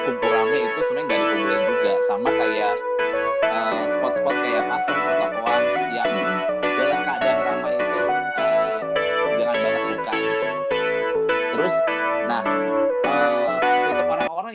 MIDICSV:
0, 0, Header, 1, 4, 480
1, 0, Start_track
1, 0, Key_signature, 2, "minor"
1, 0, Tempo, 582524
1, 1142, Time_signature, 4, 2, 24, 8
1, 11763, End_track
2, 0, Start_track
2, 0, Title_t, "Soft synth lead"
2, 0, Program_c, 0, 80
2, 0, Note_on_c, 0, 71, 92
2, 183, Note_on_c, 0, 69, 90
2, 195, Note_off_c, 0, 71, 0
2, 419, Note_off_c, 0, 69, 0
2, 424, Note_on_c, 0, 69, 79
2, 531, Note_off_c, 0, 69, 0
2, 662, Note_on_c, 0, 71, 89
2, 903, Note_on_c, 0, 74, 92
2, 915, Note_off_c, 0, 71, 0
2, 1142, Note_on_c, 0, 73, 102
2, 1154, Note_off_c, 0, 74, 0
2, 1383, Note_on_c, 0, 71, 100
2, 1396, Note_off_c, 0, 73, 0
2, 1858, Note_off_c, 0, 71, 0
2, 1863, Note_on_c, 0, 69, 81
2, 1971, Note_off_c, 0, 69, 0
2, 2102, Note_on_c, 0, 71, 88
2, 2549, Note_off_c, 0, 71, 0
2, 2581, Note_on_c, 0, 73, 98
2, 2820, Note_on_c, 0, 76, 99
2, 2832, Note_off_c, 0, 73, 0
2, 3059, Note_on_c, 0, 74, 104
2, 3072, Note_off_c, 0, 76, 0
2, 3421, Note_on_c, 0, 73, 94
2, 3433, Note_off_c, 0, 74, 0
2, 3539, Note_on_c, 0, 74, 108
2, 3552, Note_off_c, 0, 73, 0
2, 3780, Note_on_c, 0, 78, 104
2, 3792, Note_off_c, 0, 74, 0
2, 4014, Note_off_c, 0, 78, 0
2, 4019, Note_on_c, 0, 76, 112
2, 4356, Note_off_c, 0, 76, 0
2, 4381, Note_on_c, 0, 74, 89
2, 4435, Note_off_c, 0, 74, 0
2, 4501, Note_on_c, 0, 74, 100
2, 4740, Note_on_c, 0, 78, 105
2, 4752, Note_off_c, 0, 74, 0
2, 4977, Note_off_c, 0, 78, 0
2, 4982, Note_on_c, 0, 76, 115
2, 5343, Note_on_c, 0, 74, 97
2, 5355, Note_off_c, 0, 76, 0
2, 5458, Note_off_c, 0, 74, 0
2, 5463, Note_on_c, 0, 74, 101
2, 5686, Note_off_c, 0, 74, 0
2, 5703, Note_on_c, 0, 78, 100
2, 5926, Note_off_c, 0, 78, 0
2, 5943, Note_on_c, 0, 76, 110
2, 6302, Note_on_c, 0, 74, 92
2, 6315, Note_off_c, 0, 76, 0
2, 6418, Note_off_c, 0, 74, 0
2, 6423, Note_on_c, 0, 74, 100
2, 6646, Note_off_c, 0, 74, 0
2, 6663, Note_on_c, 0, 78, 101
2, 6903, Note_on_c, 0, 76, 114
2, 6915, Note_off_c, 0, 78, 0
2, 7263, Note_on_c, 0, 74, 97
2, 7276, Note_off_c, 0, 76, 0
2, 7382, Note_on_c, 0, 71, 98
2, 7394, Note_off_c, 0, 74, 0
2, 7623, Note_on_c, 0, 74, 98
2, 7636, Note_off_c, 0, 71, 0
2, 7863, Note_on_c, 0, 73, 100
2, 7875, Note_off_c, 0, 74, 0
2, 8218, Note_off_c, 0, 73, 0
2, 8223, Note_on_c, 0, 71, 84
2, 8344, Note_on_c, 0, 69, 87
2, 8356, Note_off_c, 0, 71, 0
2, 8584, Note_on_c, 0, 73, 91
2, 8596, Note_off_c, 0, 69, 0
2, 8824, Note_on_c, 0, 71, 97
2, 8836, Note_off_c, 0, 73, 0
2, 9183, Note_on_c, 0, 69, 84
2, 9196, Note_off_c, 0, 71, 0
2, 9299, Note_off_c, 0, 69, 0
2, 9304, Note_on_c, 0, 71, 99
2, 9526, Note_off_c, 0, 71, 0
2, 9541, Note_on_c, 0, 76, 94
2, 9782, Note_on_c, 0, 74, 100
2, 9794, Note_off_c, 0, 76, 0
2, 10143, Note_on_c, 0, 73, 96
2, 10155, Note_off_c, 0, 74, 0
2, 10624, Note_on_c, 0, 71, 80
2, 10637, Note_off_c, 0, 73, 0
2, 10739, Note_off_c, 0, 71, 0
2, 10743, Note_on_c, 0, 74, 107
2, 11078, Note_off_c, 0, 74, 0
2, 11103, Note_on_c, 0, 76, 102
2, 11224, Note_on_c, 0, 78, 121
2, 11236, Note_off_c, 0, 76, 0
2, 11465, Note_on_c, 0, 74, 99
2, 11477, Note_off_c, 0, 78, 0
2, 11763, Note_off_c, 0, 74, 0
2, 11763, End_track
3, 0, Start_track
3, 0, Title_t, "Analog polysynth"
3, 0, Program_c, 1, 90
3, 182, Note_on_c, 1, 64, 75
3, 183, Note_on_c, 1, 69, 70
3, 186, Note_on_c, 1, 73, 87
3, 660, Note_off_c, 1, 64, 0
3, 660, Note_off_c, 1, 69, 0
3, 662, Note_off_c, 1, 73, 0
3, 900, Note_on_c, 1, 64, 84
3, 902, Note_on_c, 1, 69, 78
3, 904, Note_on_c, 1, 71, 95
3, 1538, Note_off_c, 1, 64, 0
3, 1539, Note_off_c, 1, 69, 0
3, 1540, Note_off_c, 1, 71, 0
3, 1861, Note_on_c, 1, 64, 69
3, 1863, Note_on_c, 1, 69, 64
3, 1865, Note_on_c, 1, 71, 78
3, 2259, Note_off_c, 1, 64, 0
3, 2261, Note_off_c, 1, 69, 0
3, 2262, Note_off_c, 1, 71, 0
3, 2460, Note_on_c, 1, 64, 73
3, 2461, Note_on_c, 1, 69, 71
3, 2464, Note_on_c, 1, 71, 86
3, 2700, Note_off_c, 1, 64, 0
3, 2700, Note_off_c, 1, 69, 0
3, 2702, Note_off_c, 1, 71, 0
3, 2819, Note_on_c, 1, 64, 92
3, 2821, Note_on_c, 1, 69, 86
3, 2824, Note_on_c, 1, 71, 96
3, 3054, Note_off_c, 1, 71, 0
3, 3060, Note_on_c, 1, 62, 72
3, 3061, Note_off_c, 1, 64, 0
3, 3061, Note_on_c, 1, 66, 70
3, 3062, Note_off_c, 1, 69, 0
3, 3064, Note_on_c, 1, 71, 80
3, 3379, Note_off_c, 1, 62, 0
3, 3380, Note_off_c, 1, 66, 0
3, 3382, Note_off_c, 1, 71, 0
3, 3538, Note_on_c, 1, 62, 87
3, 3540, Note_on_c, 1, 66, 78
3, 3543, Note_on_c, 1, 71, 90
3, 3859, Note_off_c, 1, 62, 0
3, 3860, Note_off_c, 1, 66, 0
3, 3861, Note_off_c, 1, 71, 0
3, 4018, Note_on_c, 1, 62, 82
3, 4020, Note_on_c, 1, 66, 71
3, 4023, Note_on_c, 1, 71, 87
3, 4338, Note_off_c, 1, 62, 0
3, 4339, Note_off_c, 1, 66, 0
3, 4341, Note_off_c, 1, 71, 0
3, 4499, Note_on_c, 1, 62, 78
3, 4501, Note_on_c, 1, 66, 70
3, 4503, Note_on_c, 1, 71, 84
3, 4819, Note_off_c, 1, 62, 0
3, 4820, Note_off_c, 1, 66, 0
3, 4821, Note_off_c, 1, 71, 0
3, 4978, Note_on_c, 1, 62, 75
3, 4981, Note_on_c, 1, 66, 65
3, 4982, Note_on_c, 1, 71, 85
3, 5299, Note_off_c, 1, 62, 0
3, 5300, Note_off_c, 1, 66, 0
3, 5301, Note_off_c, 1, 71, 0
3, 5459, Note_on_c, 1, 62, 87
3, 5461, Note_on_c, 1, 66, 77
3, 5463, Note_on_c, 1, 71, 98
3, 5779, Note_off_c, 1, 62, 0
3, 5780, Note_off_c, 1, 66, 0
3, 5781, Note_off_c, 1, 71, 0
3, 5940, Note_on_c, 1, 62, 82
3, 5942, Note_on_c, 1, 66, 76
3, 5944, Note_on_c, 1, 73, 93
3, 6260, Note_off_c, 1, 62, 0
3, 6260, Note_off_c, 1, 66, 0
3, 6261, Note_off_c, 1, 73, 0
3, 6419, Note_on_c, 1, 62, 80
3, 6422, Note_on_c, 1, 66, 70
3, 6423, Note_on_c, 1, 71, 90
3, 6739, Note_off_c, 1, 62, 0
3, 6740, Note_off_c, 1, 66, 0
3, 6741, Note_off_c, 1, 71, 0
3, 6899, Note_on_c, 1, 64, 73
3, 6901, Note_on_c, 1, 69, 68
3, 6903, Note_on_c, 1, 71, 83
3, 7219, Note_off_c, 1, 64, 0
3, 7220, Note_off_c, 1, 69, 0
3, 7221, Note_off_c, 1, 71, 0
3, 7378, Note_on_c, 1, 64, 85
3, 7381, Note_on_c, 1, 69, 76
3, 7382, Note_on_c, 1, 74, 97
3, 7699, Note_off_c, 1, 64, 0
3, 7700, Note_off_c, 1, 69, 0
3, 7701, Note_off_c, 1, 74, 0
3, 7859, Note_on_c, 1, 64, 86
3, 7861, Note_on_c, 1, 69, 74
3, 7863, Note_on_c, 1, 73, 89
3, 8179, Note_off_c, 1, 64, 0
3, 8180, Note_off_c, 1, 69, 0
3, 8181, Note_off_c, 1, 73, 0
3, 8340, Note_on_c, 1, 64, 80
3, 8342, Note_on_c, 1, 69, 78
3, 8344, Note_on_c, 1, 73, 87
3, 8659, Note_off_c, 1, 64, 0
3, 8660, Note_off_c, 1, 69, 0
3, 8661, Note_off_c, 1, 73, 0
3, 8820, Note_on_c, 1, 64, 76
3, 8822, Note_on_c, 1, 69, 72
3, 8824, Note_on_c, 1, 71, 86
3, 9139, Note_off_c, 1, 64, 0
3, 9141, Note_off_c, 1, 69, 0
3, 9142, Note_off_c, 1, 71, 0
3, 9300, Note_on_c, 1, 64, 87
3, 9302, Note_on_c, 1, 69, 79
3, 9304, Note_on_c, 1, 71, 97
3, 9619, Note_off_c, 1, 64, 0
3, 9621, Note_off_c, 1, 69, 0
3, 9622, Note_off_c, 1, 71, 0
3, 9781, Note_on_c, 1, 64, 82
3, 9783, Note_on_c, 1, 69, 76
3, 9785, Note_on_c, 1, 71, 91
3, 10100, Note_off_c, 1, 64, 0
3, 10101, Note_off_c, 1, 69, 0
3, 10102, Note_off_c, 1, 71, 0
3, 10261, Note_on_c, 1, 64, 81
3, 10263, Note_on_c, 1, 69, 74
3, 10265, Note_on_c, 1, 62, 94
3, 10580, Note_off_c, 1, 64, 0
3, 10581, Note_off_c, 1, 69, 0
3, 10582, Note_off_c, 1, 62, 0
3, 10740, Note_on_c, 1, 59, 83
3, 10741, Note_on_c, 1, 62, 80
3, 10742, Note_on_c, 1, 66, 83
3, 10744, Note_on_c, 1, 71, 97
3, 11060, Note_off_c, 1, 59, 0
3, 11060, Note_off_c, 1, 62, 0
3, 11061, Note_off_c, 1, 66, 0
3, 11062, Note_off_c, 1, 71, 0
3, 11220, Note_on_c, 1, 59, 89
3, 11221, Note_on_c, 1, 62, 79
3, 11223, Note_on_c, 1, 66, 81
3, 11224, Note_on_c, 1, 71, 94
3, 11539, Note_off_c, 1, 59, 0
3, 11540, Note_off_c, 1, 62, 0
3, 11541, Note_off_c, 1, 66, 0
3, 11541, Note_off_c, 1, 71, 0
3, 11700, Note_on_c, 1, 59, 75
3, 11701, Note_on_c, 1, 62, 70
3, 11703, Note_on_c, 1, 66, 67
3, 11704, Note_on_c, 1, 71, 85
3, 11763, Note_off_c, 1, 59, 0
3, 11763, Note_off_c, 1, 62, 0
3, 11763, Note_off_c, 1, 66, 0
3, 11763, Note_off_c, 1, 71, 0
3, 11763, End_track
4, 0, Start_track
4, 0, Title_t, "Analog synth bass"
4, 0, Program_c, 2, 38
4, 3061, Note_on_c, 2, 35, 104
4, 3322, Note_off_c, 2, 35, 0
4, 3421, Note_on_c, 2, 35, 89
4, 3595, Note_off_c, 2, 35, 0
4, 3781, Note_on_c, 2, 35, 93
4, 3955, Note_off_c, 2, 35, 0
4, 4020, Note_on_c, 2, 35, 86
4, 4194, Note_off_c, 2, 35, 0
4, 4261, Note_on_c, 2, 35, 81
4, 4435, Note_off_c, 2, 35, 0
4, 4501, Note_on_c, 2, 35, 94
4, 4675, Note_off_c, 2, 35, 0
4, 4741, Note_on_c, 2, 33, 92
4, 4915, Note_off_c, 2, 33, 0
4, 4981, Note_on_c, 2, 35, 102
4, 5242, Note_off_c, 2, 35, 0
4, 5341, Note_on_c, 2, 35, 93
4, 5515, Note_off_c, 2, 35, 0
4, 5701, Note_on_c, 2, 35, 94
4, 5875, Note_off_c, 2, 35, 0
4, 5941, Note_on_c, 2, 35, 107
4, 6115, Note_off_c, 2, 35, 0
4, 6181, Note_on_c, 2, 35, 95
4, 6355, Note_off_c, 2, 35, 0
4, 6421, Note_on_c, 2, 35, 93
4, 6595, Note_off_c, 2, 35, 0
4, 6661, Note_on_c, 2, 32, 93
4, 6835, Note_off_c, 2, 32, 0
4, 6902, Note_on_c, 2, 33, 104
4, 7162, Note_off_c, 2, 33, 0
4, 7262, Note_on_c, 2, 33, 92
4, 7436, Note_off_c, 2, 33, 0
4, 7622, Note_on_c, 2, 33, 100
4, 7796, Note_off_c, 2, 33, 0
4, 7862, Note_on_c, 2, 33, 95
4, 8035, Note_off_c, 2, 33, 0
4, 8102, Note_on_c, 2, 33, 94
4, 8275, Note_off_c, 2, 33, 0
4, 8342, Note_on_c, 2, 33, 97
4, 8516, Note_off_c, 2, 33, 0
4, 8582, Note_on_c, 2, 32, 93
4, 8755, Note_off_c, 2, 32, 0
4, 8821, Note_on_c, 2, 33, 112
4, 9082, Note_off_c, 2, 33, 0
4, 9182, Note_on_c, 2, 33, 93
4, 9355, Note_off_c, 2, 33, 0
4, 9542, Note_on_c, 2, 33, 97
4, 9715, Note_off_c, 2, 33, 0
4, 10742, Note_on_c, 2, 35, 104
4, 10916, Note_off_c, 2, 35, 0
4, 11102, Note_on_c, 2, 35, 99
4, 11189, Note_off_c, 2, 35, 0
4, 11462, Note_on_c, 2, 40, 95
4, 11636, Note_off_c, 2, 40, 0
4, 11702, Note_on_c, 2, 38, 102
4, 11763, Note_off_c, 2, 38, 0
4, 11763, End_track
0, 0, End_of_file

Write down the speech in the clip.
kumpul rame itu sebenarnya nggak diperbolehin juga. Sama kayak eh, spot-spot kayak pasar pertokoan yang Mm-mm. dalam keadaan ramai itu eh, jangan banget buka gitu. Terus, nah hmm. Eh, untuk orang-orang